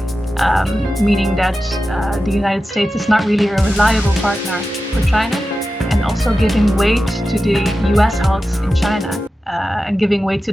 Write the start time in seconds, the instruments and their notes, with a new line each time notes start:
Already playing: analog synth bass A#1, analog synth pad G#3 C#4 F4 G#4, tine electric piano C#4 F4 G#4 C5
0.08 shaker
0.27 shaker
0.38 shaker
0.56 shaker
0.66 lead electric guitar C#5, shaker
0.85 tine electric piano C#4 F4 G#4 C5, lead electric guitar F5
0.96 shaker
1.14 tine electric piano C#4 F4 G#4 C5, shaker
1.25 tine electric piano C#4 F4 G#4 C5, shaker
1.43 shaker
1.54 lead electric guitar D#5, shaker
1.72 tine electric piano C#4 F4 G#4 C5, lead electric guitar D#5, shaker
1.83 shaker
2.02 shaker
2.12 shaker
2.31 shaker
2.71 lead electric guitar C#5
3.00 snare
3.19 snare
3.39 snare
3.58 analog synth bass A#1, analog synth pad G#3 C#4 F4 A#4, tine electric piano C#4 F4 G#4 C5, kick, closed hi-hat, crash, downlifter, shaker
3.76 analog synth bass A#1, closed hi-hat, shaker
3.87 snare, shaker
4.05 tine electric piano C#4 F4 G#4 C5, kick, shaker
4.16 snare, closed hi-hat, shaker
4.34 closed hi-hat, shaker
4.45 snare, shaker
4.63 closed hi-hat, shaker
4.74 closed hi-hat, shaker
4.93 analog synth bass A#1, snare, shaker
5.03 kick, shaker
5.22 shaker
5.32 lead electric guitar C#5, snare, closed hi-hat, shaker
5.51 tine electric piano C#4 F4 G#4 C5, lead electric guitar F5
5.62 shaker
5.80 slap bass A#1, tine electric piano C#4 F4 G#4 C5, shaker
5.91 tine electric piano C#4 F4 G#4 C5, kick, closed hi-hat, shaker
6.09 closed hi-hat, shaker
6.20 analog synth bass A#1, lead electric guitar D#5, shaker
6.38 tine electric piano C#4 F4 G#4 C5, lead electric guitar D#5, kick, shaker
6.49 snare, closed hi-hat, shaker
6.68 closed hi-hat, shaker
6.78 shaker
6.96 closed hi-hat, shaker
7.07 slap bass A#1, lead electric guitar F5, closed hi-hat, shaker
7.26 lead electric guitar F5, shaker
7.37 shaker
7.55 slap bass A#1, lead electric guitar G#5, shaker
7.66 snare, closed hi-hat, shaker
7.84 analog synth bass C#2, tine electric piano C#4 F4 G#4 C5
7.95 lead electric guitar F5, kick, shaker
8.13 analog synth bass A#1, tine electric piano C#4 F4 G#4 C5, lead electric guitar F5, shaker
8.24 analog synth bass A#1, tine electric piano C#4 F4 G#4 C5, kick, closed hi-hat, shaker
8.42 analog synth bass A#1, closed hi-hat, shaker
8.53 snare, shaker
8.71 tine electric piano C#4 F4 G#4 C5, kick, shaker
8.82 snare, closed hi-hat, shaker
9.01 closed hi-hat, shaker
9.12 snare, shaker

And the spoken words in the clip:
um, meaning that uh, the United States is not really a reliable partner for China. And also giving weight to the US hawks in China uh, and giving weight to